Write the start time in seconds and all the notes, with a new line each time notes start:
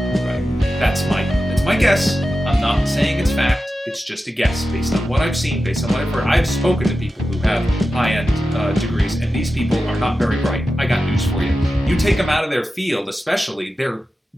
Already playing: B1 B2 F#3 B3 D#4 F#4 D#5
0.12 B1, snare, open hi-hat
0.37 F1
0.60 F#1 F#2 C#3 F#3 A#3 C#4 F#4 C#5, kick, open hi-hat
0.84 F#1 C#5, kick
1.08 F#1, snare, open hi-hat
1.30 F#1 D#5, kick
1.57 F#1, kick, open hi-hat
1.79 F#1 C#5, kick
1.89 C#5
2.04 F#1, snare, open hi-hat
2.24 D#5
2.29 F#1
2.49 C#3 F5
2.53 C#2 G#3 C#4 D#4 G#4, kick, open hi-hat
2.74 C#2 D#5, kick
3.00 C#2, snare, open hi-hat
3.22 C#2 C#5, kick
3.49 kick, crash
4.44 D#1 D#2 A#2 D#3, kick, crash
4.70 ride
4.93 A#1 A#2 F3, snare, ride
5.05 D#1 D#2 A#2
5.16 A1 A2 E3, kick, ride
5.28 D#1 D#2 A#2
5.42 ride
5.51 D#1 D#2 A#2
5.65 ride
5.76 D#1 D#2 A#2
5.87 G#1 G#2 D#3 G#3, snare, ride
6.14 ride
6.23 D#1 D#2 A#2
6.36 D#1 D#2 A#2, kick, ride
6.48 C#2 C#3 G#3 C#4
6.61 ride
6.72 D#1 D#2 A#2
6.84 D#1 D#2 A#2, snare, ride
7.09 ride
7.20 D#1 D#2 A#2
7.32 ride
7.44 A#1 A#2 F3 A#3, kick
7.56 ride
7.68 G#1 G#2 D#3, kick
7.80 D#1 D#2 A#2, snare, ride
7.92 D#1 D#2 A#2
8.04 D#1 D#2 A#2, ride
8.27 D#1 D#2 A#2 D#3, kick, ride
8.52 ride
8.75 A#1 A#2 F3, snare, ride
8.87 D#1 D#2 A#2
8.99 A1 A2 E3, kick, ride
9.11 D#1 D#2 A#2
9.23 ride
9.35 D#1 D#2 A#2
9.47 ride
9.59 D#1 D#2 A#2
9.71 G#1 G#2 D#3 G#3, snare, ride
9.95 ride
10.07 D#1 D#2 A#2
10.19 D#1 D#2 A#2, snare
10.31 C#2 C#3 G#3 C#4
10.44 snare
10.56 D#1 D#2 A#2
10.67 D#1 D#2 A#2, high tom
10.90 F#1 F#2 C#3 F#3, high tom
11.15 D#1 D#2 A#2 D#3, mid tom
11.26 mid tom
11.38 C#2 C#3 G#3 C#4, mid tom
11.50 mid tom
11.62 C#2 C#3 G#3 C#4, mid tom
11.75 floor tom
11.87 D#1 D#2 A#2 D#3, floor tom
11.99 floor tom
12.10 D#1 D#2 A#2 D#3 F#3 A#3 D#4, kick, snare, crash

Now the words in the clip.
Right? That's my it's my guess. I'm not saying it's fact. It's just a guess based on what I've seen, based on what I've heard. I've spoken to people who have high end uh, degrees, and these people are not very bright. I got news for you. You take them out of their field, especially, they're